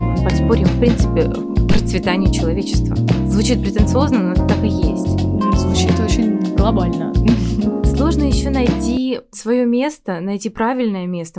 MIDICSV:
0, 0, Header, 1, 6, 480
1, 0, Start_track
1, 0, Tempo, 697674
1, 685, Time_signature, 4, 2, 24, 8
1, 6173, End_track
2, 0, Start_track
2, 0, Title_t, "Clean electric guitar"
2, 0, Program_c, 0, 27
2, 0, Note_on_c, 0, 65, 78
2, 127, Note_off_c, 0, 65, 0
2, 127, Note_on_c, 0, 63, 70
2, 350, Note_off_c, 0, 63, 0
2, 3722, Note_on_c, 0, 72, 67
2, 3804, Note_off_c, 0, 72, 0
2, 3811, Note_on_c, 0, 69, 71
2, 3952, Note_off_c, 0, 69, 0
2, 3964, Note_on_c, 0, 66, 73
2, 4045, Note_off_c, 0, 66, 0
2, 4054, Note_on_c, 0, 65, 76
2, 4194, Note_off_c, 0, 65, 0
2, 4205, Note_on_c, 0, 63, 68
2, 4513, Note_off_c, 0, 63, 0
2, 6173, End_track
3, 0, Start_track
3, 0, Title_t, "Tine electric piano"
3, 0, Program_c, 1, 4
3, 0, Control_c, 1, 64, 127
3, 0, Note_on_c, 1, 54, 89
3, 0, Note_on_c, 1, 58, 82
3, 0, Note_on_c, 1, 60, 89
3, 0, Note_on_c, 1, 63, 127
3, 0, Note_on_c, 1, 66, 107
3, 201, Note_on_c, 1, 53, 74
3, 210, Note_on_c, 1, 57, 85
3, 214, Control_c, 1, 64, 0
3, 215, Note_off_c, 1, 60, 0
3, 217, Note_off_c, 1, 58, 0
3, 218, Note_off_c, 1, 54, 0
3, 219, Note_off_c, 1, 63, 0
3, 221, Note_off_c, 1, 66, 0
3, 221, Note_on_c, 1, 60, 90
3, 235, Note_on_c, 1, 64, 100
3, 244, Note_on_c, 1, 54, 82
3, 260, Note_off_c, 1, 53, 0
3, 344, Control_c, 1, 64, 127
3, 617, Note_off_c, 1, 57, 0
3, 623, Note_off_c, 1, 60, 0
3, 629, Note_off_c, 1, 64, 0
3, 634, Note_off_c, 1, 54, 0
3, 683, Note_on_c, 1, 56, 91
3, 693, Note_on_c, 1, 58, 90
3, 695, Control_c, 1, 64, 0
3, 704, Note_on_c, 1, 61, 84
3, 717, Note_on_c, 1, 65, 107
3, 823, Control_c, 1, 64, 127
3, 1266, Note_off_c, 1, 56, 0
3, 1270, Note_off_c, 1, 58, 0
3, 1276, Note_off_c, 1, 61, 0
3, 1282, Note_off_c, 1, 65, 0
3, 1398, Note_on_c, 1, 56, 80
3, 1411, Note_on_c, 1, 58, 71
3, 1422, Note_on_c, 1, 61, 72
3, 1434, Note_on_c, 1, 63, 87
3, 2122, Note_off_c, 1, 56, 0
3, 2123, Note_on_c, 1, 55, 80
3, 2124, Note_off_c, 1, 58, 0
3, 2133, Note_on_c, 1, 58, 75
3, 2134, Note_off_c, 1, 61, 0
3, 2135, Control_c, 1, 64, 0
3, 2139, Note_off_c, 1, 63, 0
3, 2145, Note_on_c, 1, 62, 70
3, 2155, Note_on_c, 1, 64, 89
3, 2249, Control_c, 1, 64, 127
3, 2533, Note_off_c, 1, 55, 0
3, 2538, Note_off_c, 1, 58, 0
3, 2544, Note_off_c, 1, 62, 0
3, 2550, Note_off_c, 1, 64, 0
3, 2601, Note_on_c, 1, 54, 100
3, 2612, Note_on_c, 1, 57, 85
3, 2615, Control_c, 1, 64, 0
3, 2624, Note_on_c, 1, 60, 93
3, 2635, Note_on_c, 1, 63, 107
3, 2749, Control_c, 1, 64, 127
3, 2894, Note_off_c, 1, 54, 0
3, 2899, Note_off_c, 1, 57, 0
3, 2905, Note_off_c, 1, 60, 0
3, 2911, Note_off_c, 1, 63, 0
3, 2989, Note_on_c, 1, 54, 85
3, 3001, Note_on_c, 1, 57, 72
3, 3013, Note_on_c, 1, 60, 78
3, 3023, Note_on_c, 1, 63, 93
3, 3263, Note_off_c, 1, 54, 0
3, 3268, Note_off_c, 1, 57, 0
3, 3275, Note_off_c, 1, 60, 0
3, 3280, Note_off_c, 1, 63, 0
3, 3319, Note_on_c, 1, 54, 75
3, 3330, Note_on_c, 1, 57, 74
3, 3340, Note_on_c, 1, 60, 62
3, 3353, Note_on_c, 1, 65, 83
3, 3724, Note_off_c, 1, 54, 0
3, 3729, Note_off_c, 1, 57, 0
3, 3734, Note_off_c, 1, 60, 0
3, 3741, Note_off_c, 1, 65, 0
3, 3800, Note_on_c, 1, 54, 76
3, 3810, Note_on_c, 1, 57, 75
3, 3822, Note_on_c, 1, 60, 75
3, 3833, Note_on_c, 1, 66, 78
3, 4384, Note_off_c, 1, 54, 0
3, 4389, Note_off_c, 1, 57, 0
3, 4395, Note_off_c, 1, 60, 0
3, 4401, Note_off_c, 1, 66, 0
3, 4517, Note_on_c, 1, 56, 90
3, 4529, Note_on_c, 1, 58, 97
3, 4535, Control_c, 1, 64, 0
3, 4542, Note_on_c, 1, 61, 101
3, 4552, Note_on_c, 1, 64, 90
3, 4595, Note_off_c, 1, 64, 0
3, 4597, Note_on_c, 1, 65, 107
3, 4633, Control_c, 1, 64, 127
3, 5103, Note_off_c, 1, 56, 0
3, 5109, Note_off_c, 1, 58, 0
3, 5115, Note_off_c, 1, 61, 0
3, 5143, Note_off_c, 1, 65, 0
3, 5239, Note_on_c, 1, 56, 88
3, 5249, Note_on_c, 1, 58, 73
3, 5261, Note_on_c, 1, 60, 61
3, 5274, Note_on_c, 1, 68, 88
3, 5306, Note_on_c, 1, 61, 81
3, 5310, Note_off_c, 1, 60, 0
3, 5958, Note_on_c, 1, 55, 78
3, 5960, Note_off_c, 1, 58, 0
3, 5962, Note_off_c, 1, 56, 0
3, 5968, Note_on_c, 1, 58, 79
3, 5975, Control_c, 1, 64, 0
3, 5979, Note_off_c, 1, 68, 0
3, 5980, Note_on_c, 1, 62, 75
3, 5991, Note_on_c, 1, 64, 104
3, 5996, Note_off_c, 1, 61, 0
3, 6106, Control_c, 1, 64, 127
3, 6173, Note_off_c, 1, 55, 0
3, 6173, Note_off_c, 1, 58, 0
3, 6173, Note_off_c, 1, 62, 0
3, 6173, Note_off_c, 1, 64, 0
3, 6173, End_track
4, 0, Start_track
4, 0, Title_t, "Fingered electric bass"
4, 0, Program_c, 2, 33
4, 0, Note_on_c, 2, 34, 91
4, 89, Note_off_c, 2, 34, 0
4, 124, Note_on_c, 2, 36, 88
4, 191, Note_off_c, 2, 36, 0
4, 211, Note_on_c, 2, 38, 100
4, 329, Note_off_c, 2, 38, 0
4, 361, Note_on_c, 2, 38, 90
4, 430, Note_off_c, 2, 38, 0
4, 449, Note_on_c, 2, 35, 91
4, 638, Note_off_c, 2, 35, 0
4, 690, Note_on_c, 2, 34, 95
4, 879, Note_off_c, 2, 34, 0
4, 1085, Note_on_c, 2, 34, 92
4, 1342, Note_off_c, 2, 34, 0
4, 1553, Note_on_c, 2, 35, 77
4, 1745, Note_off_c, 2, 35, 0
4, 1890, Note_on_c, 2, 34, 72
4, 2008, Note_off_c, 2, 34, 0
4, 2041, Note_on_c, 2, 46, 83
4, 2129, Note_on_c, 2, 36, 82
4, 2139, Note_off_c, 2, 46, 0
4, 2508, Note_off_c, 2, 36, 0
4, 2611, Note_on_c, 2, 29, 108
4, 2799, Note_off_c, 2, 29, 0
4, 3006, Note_on_c, 2, 29, 83
4, 3263, Note_off_c, 2, 29, 0
4, 3485, Note_on_c, 2, 30, 79
4, 3672, Note_off_c, 2, 30, 0
4, 3810, Note_on_c, 2, 29, 72
4, 3929, Note_off_c, 2, 29, 0
4, 3962, Note_on_c, 2, 41, 83
4, 4151, Note_off_c, 2, 41, 0
4, 4532, Note_on_c, 2, 34, 110
4, 4720, Note_off_c, 2, 34, 0
4, 4926, Note_on_c, 2, 34, 90
4, 5183, Note_off_c, 2, 34, 0
4, 5396, Note_on_c, 2, 37, 85
4, 5973, Note_off_c, 2, 37, 0
4, 5973, Note_on_c, 2, 36, 95
4, 6173, Note_off_c, 2, 36, 0
4, 6173, End_track
5, 0, Start_track
5, 0, Title_t, "Muted fingered electric bass strokes"
5, 1412, Note_on_c, 9, 29, 43
5, 1480, Note_off_c, 9, 29, 0
5, 3326, Note_on_c, 9, 29, 38
5, 3395, Note_off_c, 9, 29, 0
5, 5252, Note_on_c, 9, 29, 45
5, 5321, Note_off_c, 9, 29, 0
5, 6173, End_track
6, 0, Start_track
6, 0, Title_t, "Drums"
6, 113, Note_on_c, 9, 82, 46
6, 182, Note_off_c, 9, 82, 0
6, 205, Note_on_c, 9, 26, 74
6, 205, Note_on_c, 9, 82, 73
6, 273, Note_off_c, 9, 26, 0
6, 273, Note_off_c, 9, 82, 0
6, 356, Note_on_c, 9, 82, 45
6, 425, Note_off_c, 9, 82, 0
6, 445, Note_on_c, 9, 82, 58
6, 452, Note_on_c, 9, 38, 101
6, 513, Note_off_c, 9, 82, 0
6, 521, Note_off_c, 9, 38, 0
6, 590, Note_on_c, 9, 82, 50
6, 604, Note_on_c, 9, 38, 96
6, 659, Note_off_c, 9, 82, 0
6, 673, Note_off_c, 9, 38, 0
6, 683, Note_on_c, 9, 42, 74
6, 685, Note_on_c, 9, 82, 52
6, 686, Note_on_c, 9, 36, 107
6, 752, Note_off_c, 9, 42, 0
6, 754, Note_off_c, 9, 82, 0
6, 755, Note_off_c, 9, 36, 0
6, 828, Note_on_c, 9, 82, 37
6, 837, Note_on_c, 9, 42, 28
6, 897, Note_off_c, 9, 82, 0
6, 906, Note_off_c, 9, 42, 0
6, 925, Note_on_c, 9, 42, 65
6, 994, Note_off_c, 9, 42, 0
6, 1071, Note_on_c, 9, 42, 42
6, 1074, Note_on_c, 9, 82, 39
6, 1081, Note_on_c, 9, 36, 86
6, 1140, Note_off_c, 9, 42, 0
6, 1143, Note_off_c, 9, 82, 0
6, 1150, Note_off_c, 9, 36, 0
6, 1165, Note_on_c, 9, 26, 66
6, 1165, Note_on_c, 9, 42, 78
6, 1165, Note_on_c, 9, 82, 73
6, 1171, Note_on_c, 9, 38, 91
6, 1234, Note_off_c, 9, 26, 0
6, 1234, Note_off_c, 9, 42, 0
6, 1234, Note_off_c, 9, 82, 0
6, 1239, Note_off_c, 9, 38, 0
6, 1307, Note_on_c, 9, 82, 51
6, 1376, Note_off_c, 9, 82, 0
6, 1397, Note_on_c, 9, 42, 54
6, 1397, Note_on_c, 9, 82, 37
6, 1466, Note_off_c, 9, 42, 0
6, 1466, Note_off_c, 9, 82, 0
6, 1551, Note_on_c, 9, 36, 67
6, 1551, Note_on_c, 9, 42, 41
6, 1553, Note_on_c, 9, 82, 46
6, 1620, Note_off_c, 9, 36, 0
6, 1620, Note_off_c, 9, 42, 0
6, 1622, Note_off_c, 9, 82, 0
6, 1640, Note_on_c, 9, 82, 60
6, 1643, Note_on_c, 9, 42, 81
6, 1708, Note_off_c, 9, 82, 0
6, 1712, Note_off_c, 9, 42, 0
6, 1796, Note_on_c, 9, 82, 46
6, 1865, Note_off_c, 9, 82, 0
6, 1876, Note_on_c, 9, 42, 63
6, 1886, Note_on_c, 9, 36, 69
6, 1886, Note_on_c, 9, 82, 46
6, 1945, Note_off_c, 9, 42, 0
6, 1954, Note_off_c, 9, 36, 0
6, 1955, Note_off_c, 9, 82, 0
6, 2035, Note_on_c, 9, 42, 45
6, 2035, Note_on_c, 9, 82, 42
6, 2104, Note_off_c, 9, 42, 0
6, 2104, Note_off_c, 9, 82, 0
6, 2117, Note_on_c, 9, 42, 71
6, 2126, Note_on_c, 9, 26, 67
6, 2126, Note_on_c, 9, 82, 66
6, 2137, Note_on_c, 9, 38, 96
6, 2186, Note_off_c, 9, 42, 0
6, 2195, Note_off_c, 9, 26, 0
6, 2195, Note_off_c, 9, 82, 0
6, 2206, Note_off_c, 9, 38, 0
6, 2275, Note_on_c, 9, 82, 43
6, 2344, Note_off_c, 9, 82, 0
6, 2358, Note_on_c, 9, 46, 45
6, 2427, Note_off_c, 9, 46, 0
6, 2511, Note_on_c, 9, 42, 43
6, 2511, Note_on_c, 9, 82, 46
6, 2580, Note_off_c, 9, 42, 0
6, 2580, Note_off_c, 9, 82, 0
6, 2603, Note_on_c, 9, 42, 81
6, 2605, Note_on_c, 9, 82, 51
6, 2607, Note_on_c, 9, 36, 110
6, 2672, Note_off_c, 9, 42, 0
6, 2674, Note_off_c, 9, 82, 0
6, 2676, Note_off_c, 9, 36, 0
6, 2754, Note_on_c, 9, 82, 33
6, 2759, Note_on_c, 9, 42, 32
6, 2823, Note_off_c, 9, 82, 0
6, 2828, Note_off_c, 9, 42, 0
6, 2846, Note_on_c, 9, 42, 59
6, 2915, Note_off_c, 9, 42, 0
6, 2994, Note_on_c, 9, 42, 42
6, 2998, Note_on_c, 9, 82, 42
6, 3002, Note_on_c, 9, 36, 81
6, 3063, Note_off_c, 9, 42, 0
6, 3067, Note_off_c, 9, 82, 0
6, 3071, Note_off_c, 9, 36, 0
6, 3089, Note_on_c, 9, 42, 85
6, 3091, Note_on_c, 9, 26, 63
6, 3091, Note_on_c, 9, 82, 75
6, 3094, Note_on_c, 9, 38, 98
6, 3157, Note_off_c, 9, 42, 0
6, 3160, Note_off_c, 9, 26, 0
6, 3160, Note_off_c, 9, 82, 0
6, 3163, Note_off_c, 9, 38, 0
6, 3235, Note_on_c, 9, 82, 45
6, 3304, Note_off_c, 9, 82, 0
6, 3319, Note_on_c, 9, 42, 59
6, 3322, Note_on_c, 9, 36, 78
6, 3324, Note_on_c, 9, 82, 39
6, 3387, Note_off_c, 9, 42, 0
6, 3391, Note_off_c, 9, 36, 0
6, 3393, Note_off_c, 9, 82, 0
6, 3473, Note_on_c, 9, 42, 39
6, 3482, Note_on_c, 9, 82, 46
6, 3542, Note_off_c, 9, 42, 0
6, 3551, Note_off_c, 9, 82, 0
6, 3565, Note_on_c, 9, 42, 81
6, 3565, Note_on_c, 9, 82, 63
6, 3634, Note_off_c, 9, 42, 0
6, 3634, Note_off_c, 9, 82, 0
6, 3722, Note_on_c, 9, 82, 49
6, 3791, Note_off_c, 9, 82, 0
6, 3798, Note_on_c, 9, 42, 61
6, 3807, Note_on_c, 9, 36, 75
6, 3814, Note_on_c, 9, 82, 39
6, 3867, Note_off_c, 9, 42, 0
6, 3876, Note_off_c, 9, 36, 0
6, 3883, Note_off_c, 9, 82, 0
6, 3955, Note_on_c, 9, 42, 50
6, 3963, Note_on_c, 9, 82, 40
6, 4023, Note_off_c, 9, 42, 0
6, 4032, Note_off_c, 9, 82, 0
6, 4036, Note_on_c, 9, 42, 69
6, 4051, Note_on_c, 9, 26, 63
6, 4051, Note_on_c, 9, 82, 72
6, 4056, Note_on_c, 9, 38, 93
6, 4105, Note_off_c, 9, 42, 0
6, 4120, Note_off_c, 9, 26, 0
6, 4120, Note_off_c, 9, 82, 0
6, 4125, Note_off_c, 9, 38, 0
6, 4200, Note_on_c, 9, 82, 42
6, 4203, Note_on_c, 9, 36, 75
6, 4269, Note_off_c, 9, 82, 0
6, 4272, Note_off_c, 9, 36, 0
6, 4280, Note_on_c, 9, 42, 60
6, 4349, Note_off_c, 9, 42, 0
6, 4434, Note_on_c, 9, 42, 51
6, 4436, Note_on_c, 9, 82, 43
6, 4502, Note_off_c, 9, 42, 0
6, 4505, Note_off_c, 9, 82, 0
6, 4525, Note_on_c, 9, 42, 77
6, 4528, Note_on_c, 9, 36, 115
6, 4529, Note_on_c, 9, 82, 51
6, 4594, Note_off_c, 9, 42, 0
6, 4597, Note_off_c, 9, 36, 0
6, 4597, Note_off_c, 9, 82, 0
6, 4674, Note_on_c, 9, 82, 38
6, 4743, Note_off_c, 9, 82, 0
6, 4767, Note_on_c, 9, 42, 63
6, 4835, Note_off_c, 9, 42, 0
6, 4914, Note_on_c, 9, 42, 41
6, 4918, Note_on_c, 9, 82, 42
6, 4922, Note_on_c, 9, 36, 78
6, 4982, Note_off_c, 9, 42, 0
6, 4987, Note_off_c, 9, 82, 0
6, 4991, Note_off_c, 9, 36, 0
6, 5007, Note_on_c, 9, 26, 75
6, 5007, Note_on_c, 9, 82, 77
6, 5009, Note_on_c, 9, 42, 80
6, 5014, Note_on_c, 9, 38, 103
6, 5076, Note_off_c, 9, 26, 0
6, 5076, Note_off_c, 9, 82, 0
6, 5077, Note_off_c, 9, 42, 0
6, 5083, Note_off_c, 9, 38, 0
6, 5150, Note_on_c, 9, 82, 50
6, 5158, Note_on_c, 9, 42, 30
6, 5219, Note_off_c, 9, 82, 0
6, 5226, Note_off_c, 9, 42, 0
6, 5237, Note_on_c, 9, 42, 55
6, 5238, Note_on_c, 9, 82, 41
6, 5306, Note_off_c, 9, 42, 0
6, 5307, Note_off_c, 9, 82, 0
6, 5392, Note_on_c, 9, 36, 80
6, 5393, Note_on_c, 9, 42, 39
6, 5394, Note_on_c, 9, 82, 46
6, 5461, Note_off_c, 9, 36, 0
6, 5462, Note_off_c, 9, 42, 0
6, 5463, Note_off_c, 9, 82, 0
6, 5481, Note_on_c, 9, 82, 64
6, 5484, Note_on_c, 9, 42, 82
6, 5550, Note_off_c, 9, 82, 0
6, 5553, Note_off_c, 9, 42, 0
6, 5630, Note_on_c, 9, 42, 27
6, 5635, Note_on_c, 9, 82, 46
6, 5699, Note_off_c, 9, 42, 0
6, 5704, Note_off_c, 9, 82, 0
6, 5716, Note_on_c, 9, 42, 61
6, 5726, Note_on_c, 9, 36, 77
6, 5728, Note_on_c, 9, 82, 41
6, 5784, Note_off_c, 9, 42, 0
6, 5795, Note_off_c, 9, 36, 0
6, 5796, Note_off_c, 9, 82, 0
6, 5873, Note_on_c, 9, 42, 50
6, 5875, Note_on_c, 9, 82, 42
6, 5942, Note_off_c, 9, 42, 0
6, 5944, Note_off_c, 9, 82, 0
6, 5955, Note_on_c, 9, 42, 77
6, 5964, Note_on_c, 9, 26, 64
6, 5964, Note_on_c, 9, 82, 63
6, 5975, Note_on_c, 9, 38, 97
6, 6024, Note_off_c, 9, 42, 0
6, 6033, Note_off_c, 9, 26, 0
6, 6033, Note_off_c, 9, 82, 0
6, 6044, Note_off_c, 9, 38, 0
6, 6113, Note_on_c, 9, 82, 42
6, 6122, Note_on_c, 9, 42, 35
6, 6173, Note_off_c, 9, 42, 0
6, 6173, Note_off_c, 9, 82, 0
6, 6173, End_track
0, 0, End_of_file